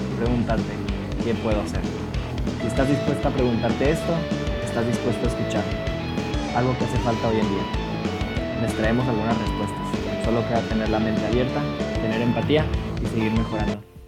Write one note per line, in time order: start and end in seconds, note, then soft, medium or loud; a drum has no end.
0.10 0.22 C2 medium
0.10 0.25 C3 medium
0.10 0.25 G3 medium
0.10 open hi-hat medium
0.26 0.50 G1 medium
0.26 0.40 G2 medium
0.26 0.41 D3 medium
0.26 0.41 G3 loud
0.26 kick loud
0.26 open hi-hat medium
0.41 0.56 G2 medium
0.41 0.56 D3 medium
0.41 open hi-hat medium
0.49 kick medium
0.57 0.69 G1 medium
0.57 0.71 G2 medium
0.57 0.71 D3 medium
0.57 snare loud
0.57 open hi-hat medium
0.72 0.85 G1 medium
0.72 0.86 G2 medium
0.72 0.87 D3 medium
0.72 open hi-hat medium
0.87 1.13 G1 medium
0.87 1.02 G2 loud
0.87 1.02 D3 medium
0.87 1.03 G3 medium
0.87 kick loud
0.87 open hi-hat medium
1.03 1.17 G2 medium
1.03 1.17 D3 medium
1.03 open hi-hat medium
1.12 kick medium
1.18 1.44 F#1 medium
1.18 1.33 G2 medium
1.18 1.33 D3 medium
1.18 snare loud
1.18 open hi-hat medium
1.34 1.50 G2 medium
1.34 1.50 D3 medium
1.34 1.50 G3 loud
1.34 open hi-hat medium
1.51 1.63 E1 medium
1.51 1.64 E2 medium
1.51 1.65 B2 medium
1.51 1.66 E3 medium
1.51 kick loud
1.51 open hi-hat medium
1.65 1.80 E1 medium
1.65 1.80 E2 medium
1.65 1.81 B2 medium
1.65 open hi-hat medium
1.75 kick medium
1.82 1.95 E1 medium
1.82 1.96 E2 medium
1.82 1.97 B2 medium
1.82 snare loud
1.82 open hi-hat medium
1.98 2.10 E1 medium
1.98 2.12 E2 medium
1.98 2.12 B2 medium
1.98 open hi-hat medium
2.13 2.38 E1 medium
2.13 2.28 E2 medium
2.13 2.29 B2 loud
2.13 2.29 E3 loud
2.13 kick loud
2.13 open hi-hat medium
2.30 2.43 E2 medium
2.30 2.44 B2 medium
2.30 open hi-hat medium
2.38 kick medium
2.45 2.57 E1 medium
2.45 2.59 E2 medium
2.45 2.59 B2 medium
2.45 snare loud
2.45 open hi-hat medium
2.61 2.73 E1 medium
2.61 2.75 E2 medium
2.61 2.75 B2 medium
2.61 2.75 E5 medium
2.61 open hi-hat medium
2.76 2.87 A1 medium
2.76 3.06 A2 medium
2.76 3.06 E3 loud
2.76 3.07 A3 loud
2.76 3.20 E5 medium
2.76 kick loud
2.76 crash loud
2.76 crash medium
2.91 3.01 A1 medium
3.07 3.17 F#2 loud
3.07 3.22 A2 medium
3.07 3.22 E3 medium
3.07 3.20 A3 loud
3.07 snare loud
3.07 crash medium
3.21 3.33 A1 medium
3.21 3.38 A2 medium
3.21 3.38 E3 loud
3.21 3.37 A3 medium
3.21 kick loud
3.38 3.49 E1 medium
3.38 3.67 E2 medium
3.38 3.68 B2 loud
3.38 3.69 E3 loud
3.38 3.53 G#5 loud
3.38 kick loud
3.38 crash medium
3.54 3.64 E1 medium
3.54 3.72 G#5 loud
3.69 3.79 E1 medium
3.69 3.84 E2 medium
3.69 3.84 B2 medium
3.69 3.84 E3 loud
3.69 3.86 F#5 loud
3.69 snare loud
3.69 crash medium
3.84 3.95 D2 loud
3.84 4.00 D3 medium
3.84 4.00 A3 loud
3.84 3.99 D4 loud
3.84 4.17 E5 medium
3.84 kick loud
3.84 crash loud
4.00 4.11 D2 medium
4.00 4.31 D3 medium
4.00 4.31 A3 loud
4.00 4.31 D4 loud
4.00 crash medium
4.17 4.27 D2 medium
4.17 5.10 D5 medium
4.31 4.42 D2 loud
4.31 4.47 D3 medium
4.31 4.46 A3 medium
4.31 4.46 D4 medium
4.31 snare loud
4.31 crash medium
4.47 4.57 G1 loud
4.47 4.63 G2 medium
4.47 4.62 D3 loud
4.47 4.62 G3 loud
4.47 kick loud
4.62 4.72 G1 medium
4.62 4.94 G2 medium
4.62 4.93 D3 medium
4.62 4.92 G3 loud
4.62 crash medium
4.77 4.88 G1 medium
4.92 5.13 G#1 medium
4.92 5.08 G2 medium
4.92 5.09 D3 loud
4.92 5.09 G3 loud
4.92 snare loud
4.92 crash medium
5.09 5.24 G2 medium
5.09 5.24 D3 medium
5.09 5.25 G3 medium
5.09 5.85 E5 loud
5.24 5.35 A1 medium
5.24 5.55 A2 medium
5.24 5.56 E3 loud
5.24 5.55 A3 loud
5.24 kick loud
5.24 crash medium
5.39 5.50 A1 medium
5.55 5.65 F#2 loud
5.55 5.70 A2 medium
5.55 5.69 E3 medium
5.55 5.69 A3 medium
5.55 snare loud
5.55 crash medium
5.70 5.82 A1 medium
5.70 5.86 A2 medium
5.70 5.86 E3 medium
5.70 5.85 A3 loud
5.70 kick medium
5.86 5.97 E1 medium
5.86 6.16 E2 loud
5.86 6.16 B2 loud
5.86 6.17 E3 loud
5.86 6.03 E5 loud
5.86 kick loud
5.86 crash medium
6.00 6.13 E1 medium
6.00 6.45 G#5 loud
6.17 6.28 E1 medium
6.17 6.32 E2 medium
6.17 6.31 B2 medium
6.17 6.31 E3 loud
6.17 snare loud
6.17 crash medium
6.31 6.44 D2 loud
6.31 6.48 D3 loud
6.31 6.47 A3 loud
6.31 6.47 D4 loud
6.31 kick loud
6.31 crash loud
6.48 6.60 D2 medium
6.48 6.79 D3 medium
6.48 6.79 A3 loud
6.48 6.78 D4 loud
6.48 6.79 F#5 loud
6.48 crash medium
6.65 6.75 D2 medium
6.80 6.91 F#1 loud
6.80 6.95 D3 medium
6.80 6.95 A3 medium
6.80 6.95 D4 medium
6.80 6.96 A5 loud
6.80 snare loud
6.80 crash medium
6.95 7.06 G1 medium
6.95 7.10 G2 medium
6.95 7.09 D3 medium
6.95 7.10 G3 loud
6.95 7.42 B5 loud
6.95 kick loud
6.95 crash loud
7.11 7.21 G1 medium
7.11 7.42 G2 medium
7.11 7.42 D3 loud
7.11 7.42 G3 loud
7.11 crash medium
7.27 7.37 G1 medium
7.42 7.63 B1 loud
7.42 7.55 G2 medium
7.42 7.56 D3 medium
7.42 7.56 G3 medium
7.42 7.75 B5 loud
7.42 snare loud
7.42 crash medium
7.56 7.72 G2 medium
7.56 7.72 D3 medium
7.56 7.73 G3 medium
7.73 7.84 A1 loud
7.73 8.02 A2 medium
7.73 8.02 E3 loud
7.73 8.03 A3 loud
7.73 7.91 A5 loud
7.73 kick loud
7.73 crash medium
7.88 7.99 A1 medium
7.88 8.07 G#5 loud
8.04 8.15 F#2 loud
8.04 8.19 A2 medium
8.04 8.19 E3 loud
8.04 8.18 A3 medium
8.04 8.38 F#5 loud
8.04 snare loud
8.04 crash medium
8.19 8.31 F#1 loud
8.19 8.35 A2 medium
8.19 8.35 E3 medium
8.19 8.35 A3 medium
8.19 kick loud
8.35 8.46 E1 medium
8.35 8.66 E2 medium
8.35 8.67 B2 loud
8.35 8.67 E3 loud
8.35 kick loud
8.35 crash medium
8.39 8.52 E5 loud
8.51 8.61 E1 medium
8.51 8.69 E5 loud
8.67 8.77 E1 medium
8.67 8.82 E2 medium
8.67 8.83 B2 medium
8.67 8.83 E3 medium
8.67 9.01 F#5 loud
8.67 snare loud
8.67 crash medium
8.83 8.94 D2 loud
8.83 9.00 D3 loud
8.83 9.00 A3 loud
8.83 8.99 D4 loud
8.83 kick loud
8.99 9.09 D2 medium
8.99 9.31 D3 medium
8.99 9.30 A3 loud
8.99 9.29 D4 loud
8.99 9.30 A5 loud
8.99 crash medium
9.15 9.25 D2 medium
9.29 9.40 D2 loud
9.29 9.45 D3 medium
9.29 9.45 A3 medium
9.29 9.45 D4 loud
9.29 9.88 B5 loud
9.29 snare loud
9.29 crash medium
9.46 9.57 G1 loud
9.46 9.62 G2 loud
9.46 9.62 D3 loud
9.46 9.61 G3 loud
9.46 kick loud
9.61 9.71 G1 medium
9.61 9.92 G2 medium
9.61 9.92 D3 loud
9.61 9.91 G3 loud
9.61 crash medium
9.77 9.87 G1 medium
9.92 10.12 G1 medium
9.92 10.08 G2 medium
9.92 10.08 D3 medium
9.92 10.09 G3 medium
9.92 snare loud
9.92 crash medium
10.07 10.23 G2 medium
10.07 10.23 D3 medium
10.07 10.24 G3 loud
10.07 10.45 E5 loud
10.24 10.34 A1 medium
10.24 10.53 A2 loud
10.24 10.54 E3 loud
10.24 10.54 A3 loud
10.24 kick loud
10.24 crash medium
10.39 10.49 A1 medium
10.46 10.56 E5 medium
10.54 10.64 F#2 loud
10.54 10.70 A2 medium
10.54 10.70 E3 medium
10.54 10.69 A3 medium
10.54 10.85 F#5 loud
10.54 snare loud
10.54 crash medium
10.70 10.80 A1 loud
10.70 10.85 A2 medium
10.70 10.85 E3 medium
10.70 10.85 A3 loud
10.70 kick medium
10.85 10.96 E1 medium
10.85 11.17 E2 loud
10.85 11.17 B2 loud
10.85 11.17 E3 loud
10.85 11.02 G#5 loud
10.85 kick loud
10.85 crash medium
11.00 11.11 E1 medium
11.00 11.32 E5 medium
11.15 11.25 E1 medium
11.15 11.32 E2 medium
11.15 11.32 B2 medium
11.15 11.32 E3 loud
11.15 snare loud
11.15 crash medium
11.32 11.43 D2 medium
11.32 11.48 D3 medium
11.32 11.48 A3 loud
11.32 11.47 D4 loud
11.32 11.81 D5 medium
11.32 kick loud
11.47 11.58 D2 medium
11.47 11.79 D3 loud
11.47 11.78 A3 loud
11.47 11.77 D4 loud
11.47 crash medium
11.63 11.73 D2 medium
11.78 11.89 D2 loud
11.78 11.94 D3 medium
11.78 11.94 A3 medium
11.78 11.93 D4 medium
11.78 12.11 E5 loud
11.78 snare loud
11.78 crash medium
11.95 12.05 A1 loud
11.95 12.10 A2 medium
11.95 12.10 E3 loud
11.95 12.09 A3 loud
11.95 kick loud
12.10 12.20 A1 medium
12.10 12.41 A2 medium
12.10 12.40 E3 medium
12.10 12.40 A3 loud
12.10 12.40 A5 medium
12.10 snare medium
12.26 12.36 A1 medium
12.26 high tom medium
12.41 12.62 A1 medium
12.41 12.55 A2 medium
12.41 12.55 E3 medium
12.41 12.56 A3 medium
12.41 mid tom loud
12.56 12.71 A2 medium
12.56 12.72 E3 medium
12.56 12.72 A3 medium
12.56 floor tom loud
12.72 12.93 A1 medium
12.72 12.87 A2 medium
12.72 12.88 E3 medium
12.72 12.88 A3 medium
12.72 kick loud
12.72 open hi-hat medium
12.89 13.03 A2 medium
12.89 13.03 E3 medium
12.97 kick medium
13.04 13.24 A1 medium
13.04 13.18 A2 medium
13.04 13.18 E3 medium
13.04 snare loud
13.04 open hi-hat medium
13.19 13.34 A2 medium
13.19 13.35 E3 loud
13.19 13.35 A3 loud
13.19 13.36 A5 loud
13.36 13.46 A1 medium
13.36 13.50 A2 medium
13.36 13.50 E3 medium
13.36 13.52 C6 medium
13.36 kick loud
13.36 open hi-hat medium
13.51 13.61 A1 medium
13.51 13.66 A2 medium
13.51 13.66 E3 medium
13.51 13.67 A5 medium
13.60 kick medium
13.66 13.74 A1 medium
13.66 13.74 A2 medium
13.66 13.74 E3 loud
13.66 13.74 A3 medium
13.66 13.74 E5 medium
13.66 snare loud
13.66 open hi-hat medium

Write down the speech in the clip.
preguntarte, ¿qué puedo hacer? Si estás dispuesta a preguntarte esto, estás dispuesto a escuchar, algo que hace falta hoy en día. Les traemos algunas respuestas, solo queda tener la mente abierta, tener empatía y seguir mejorando.